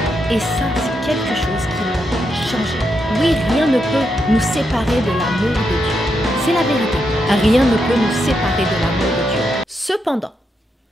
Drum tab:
CC |xxxxxxxx|xxxxxxxx|xxxxxxxx|xxxxxxxx|
SD |----o---|----o---|----o---|----o---|
BD |o--o----|o--o----|o--o----|o--o----|

CC |xxxxxxxx|xxxxxxxx|xxxxxxxx|
SD |----o---|----o---|----o---|
BD |o--o----|o--o----|o--o----|